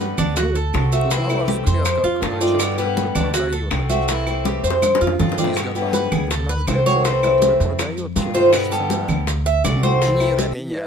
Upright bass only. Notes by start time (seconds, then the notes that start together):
Already playing: G2
0.18 D2
0.74 C2
1.66 F2
2.04 F2
2.22 G2
3.15 D2
3.71 C2
4.63 F2
5.01 F2
5.20 G2
6.12 D2
6.68 C2
7.60 F2
8.16 G2
9.09 D2
9.65 C2